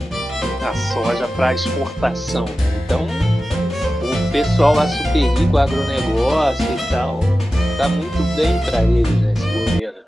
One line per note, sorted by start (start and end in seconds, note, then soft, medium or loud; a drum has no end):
0.11 0.61 C2 medium
0.11 0.32 C3 medium
0.11 0.32 G3 medium
0.11 0.32 A#3 medium
0.11 0.32 E4 medium
0.11 0.33 G4 medium
0.11 0.29 D5 medium
0.11 brush sweep soft
0.30 0.43 E5 loud
0.42 0.54 C3 medium
0.42 0.54 G3 medium
0.42 0.54 A#3 medium
0.42 0.54 E4 medium
0.42 0.54 G4 medium
0.42 0.58 C5 loud
0.42 snare medium
0.42 hi-hat pedal medium
0.59 0.71 C5 medium
0.59 snare soft
0.71 1.23 G1 medium
0.71 0.93 C3 medium
0.71 0.94 G3 medium
0.71 0.94 A#3 medium
0.71 0.94 E4 medium
0.71 0.94 G4 medium
0.71 0.92 A#4 medium
0.71 brush sweep soft
0.90 1.04 C5 medium
1.03 1.15 C3 medium
1.03 1.15 G3 medium
1.03 1.16 A#3 medium
1.03 1.16 E4 medium
1.03 1.16 G4 medium
1.03 1.22 D5 medium
1.03 snare medium
1.03 hi-hat pedal medium
1.20 2.26 C5 medium
1.20 snare soft
1.34 1.84 F2 medium
1.34 1.55 F3 soft
1.34 1.55 C4 medium
1.34 1.55 E4 medium
1.34 1.55 A4 medium
1.34 brush sweep soft
1.65 1.77 F3 medium
1.65 1.77 C4 medium
1.65 1.77 E4 medium
1.65 1.77 A4 medium
1.65 snare medium
1.65 hi-hat pedal medium
1.85 snare soft
1.96 2.46 C2 medium
1.96 2.17 F3 medium
1.96 2.17 C4 medium
1.96 2.17 E4 medium
1.96 2.18 A4 medium
1.96 brush sweep soft
2.27 2.38 F3 medium
2.27 2.38 C4 medium
2.27 2.39 E4 medium
2.27 2.39 A4 medium
2.27 hi-hat pedal medium
2.27 mid tom soft
2.46 snare medium
2.58 2.88 F2 medium
2.58 2.78 F3 medium
2.58 2.79 C4 medium
2.58 2.79 E4 medium
2.58 2.79 A4 medium
2.58 brush sweep soft
2.58 kick medium
2.58 snare soft
2.58 crash medium
2.89 3.19 E2 medium
2.89 3.00 F3 medium
2.89 3.00 C4 medium
2.89 3.01 E4 medium
2.89 3.01 A4 medium
2.89 snare medium
2.89 hi-hat pedal medium
3.08 3.24 A#4 medium
3.08 snare soft
3.20 3.38 A2 medium
3.20 3.40 F3 medium
3.20 3.41 C4 medium
3.20 3.41 E4 medium
3.20 3.41 A4 medium
3.20 3.40 A4 medium
3.20 brush sweep soft
3.20 snare soft
3.40 3.55 A#4 medium
3.40 muted upright bass stroke soft
3.50 3.81 F2 medium
3.50 3.62 F3 medium
3.50 3.62 C4 medium
3.50 3.63 E4 medium
3.50 3.63 A4 medium
3.50 3.71 C5 medium
3.50 snare medium
3.50 hi-hat pedal medium
3.70 3.86 C#5 loud
3.70 snare soft
3.81 4.12 D2 medium
3.81 4.02 D3 medium
3.81 4.02 F3 medium
3.81 4.02 C4 medium
3.81 4.02 D4 medium
3.81 4.02 A4 medium
3.81 4.01 C5 medium
3.81 brush sweep medium
3.81 snare soft
4.02 4.16 D5 medium
4.12 4.43 G1 medium
4.12 4.23 D3 medium
4.12 4.23 F3 medium
4.12 4.24 C4 medium
4.12 4.24 D4 medium
4.12 4.24 A4 medium
4.12 4.31 E5 medium
4.12 snare medium
4.12 hi-hat pedal medium
4.31 4.45 F5 loud
4.31 snare soft
4.43 4.73 A1 medium
4.43 4.63 D3 medium
4.43 4.64 F3 medium
4.43 4.64 C4 medium
4.43 4.64 D4 medium
4.43 4.64 A4 medium
4.43 4.62 E5 medium
4.43 brush sweep soft
4.43 snare soft
4.61 4.77 F5 medium
4.74 5.04 C2 medium
4.74 4.86 D3 medium
4.74 4.86 F3 medium
4.74 4.86 C4 medium
4.74 4.86 D4 medium
4.74 4.87 A4 medium
4.74 4.93 F#5 loud
4.74 snare medium
4.74 hi-hat pedal medium
4.92 5.06 G5 loud
4.92 snare soft
5.04 5.34 B1 medium
5.04 5.25 D3 medium
5.04 5.25 F3 medium
5.04 5.25 B3 medium
5.04 5.26 D4 medium
5.04 5.26 G4 medium
5.04 5.21 F5 medium
5.04 brush sweep soft
5.04 snare soft
5.21 5.29 B4 loud
5.36 5.66 G1 medium
5.36 5.47 D3 medium
5.36 5.47 F3 medium
5.36 5.47 B3 medium
5.36 5.48 D4 medium
5.36 5.47 G4 medium
5.36 snare medium
5.36 hi-hat pedal medium
5.54 kick medium
5.54 snare soft
5.66 5.97 D2 medium
5.66 5.87 D3 medium
5.66 5.87 F3 medium
5.66 5.88 B3 medium
5.66 5.87 D4 medium
5.66 5.88 G4 medium
5.66 6.13 D#5 medium
5.66 brush sweep soft
5.66 snare soft
5.97 6.27 B1 medium
5.97 6.08 D3 medium
5.97 6.09 F3 medium
5.97 6.09 B3 medium
5.97 6.09 D4 medium
5.97 6.09 G4 medium
5.97 snare medium
5.97 hi-hat pedal medium
6.16 6.32 D5 medium
6.16 snare soft
6.28 6.58 C2 medium
6.28 6.49 C3 medium
6.28 6.49 G3 medium
6.28 6.49 A#3 medium
6.28 6.49 E4 medium
6.28 6.49 G4 medium
6.28 6.61 E5 medium
6.28 brush sweep soft
6.28 snare soft
6.59 6.89 D2 medium
6.59 6.70 C3 medium
6.59 6.70 G3 medium
6.59 6.71 A#3 medium
6.59 6.71 E4 medium
6.59 6.71 G4 medium
6.59 6.76 F5 loud
6.59 snare medium
6.59 hi-hat pedal medium
6.77 6.88 E5 medium
6.77 snare soft
6.90 7.20 E2 medium
6.90 7.10 C3 medium
6.90 7.10 G3 medium
6.90 7.10 A#3 medium
6.90 7.11 E4 medium
6.90 7.11 G4 medium
6.90 brush sweep medium
6.90 snare soft
7.21 7.51 G2 medium
7.21 7.32 C3 medium
7.21 7.32 G3 medium
7.21 7.32 A#3 medium
7.21 7.32 E4 medium
7.21 7.32 G4 medium
7.21 hi-hat pedal medium
7.40 snare medium
7.51 7.82 F2 medium
7.51 7.71 F3 medium
7.51 7.72 C4 medium
7.51 7.72 E4 medium
7.51 7.72 A4 medium
7.51 7.99 D#5 medium
7.51 brush sweep medium
7.51 kick medium
7.51 snare soft
7.51 crash medium
7.82 8.13 E2 medium
7.82 7.93 F3 medium
7.82 7.93 C4 medium
7.82 7.94 E4 medium
7.82 7.94 A4 medium
7.82 snare medium
7.82 hi-hat pedal medium
8.01 8.17 C5 medium
8.01 snare soft
8.12 8.43 D2 medium
8.12 8.33 F3 medium
8.12 8.33 C4 medium
8.12 8.33 E4 medium
8.12 8.34 A4 medium
8.12 8.46 E5 medium
8.12 brush sweep medium
8.12 snare soft
8.42 8.74 C2 medium
8.42 8.54 F3 medium
8.42 8.55 C4 medium
8.42 8.55 E4 medium
8.42 8.55 A4 medium
8.42 8.62 F5 loud
8.42 snare medium
8.42 hi-hat pedal medium
8.61 8.74 E5 loud
8.61 snare soft
8.73 9.05 A#1 medium
8.73 8.94 F3 medium
8.73 8.94 A#3 medium
8.73 8.95 C#4 medium
8.73 8.95 F4 medium
8.73 8.95 C5 medium
8.73 brush sweep soft
8.73 snare soft
9.04 9.35 A1 medium
9.04 9.16 F3 medium
9.04 9.17 A#3 medium
9.04 9.16 C#4 medium
9.04 9.17 F4 medium
9.04 9.17 C5 medium
9.04 snare medium
9.04 hi-hat pedal medium
9.35 9.66 G1 medium
9.35 9.56 F3 medium
9.35 9.56 A#3 medium
9.35 9.56 C#4 medium
9.35 9.56 F4 medium
9.35 9.57 C5 medium
9.35 9.79 D#5 medium
9.35 brush sweep soft
9.35 snare soft
9.66 9.79 F1 loud
9.66 9.78 F3 medium
9.66 9.78 A#3 medium
9.66 9.78 C#4 medium
9.66 9.79 F4 medium
9.66 9.79 C5 medium
9.66 snare medium
9.66 hi-hat pedal medium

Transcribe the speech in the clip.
a uhum. soja para exportação, né? Então, Sim. o pessoal lá super rico, agronegócio e tal, tá muito bem para eles, né, esse governo.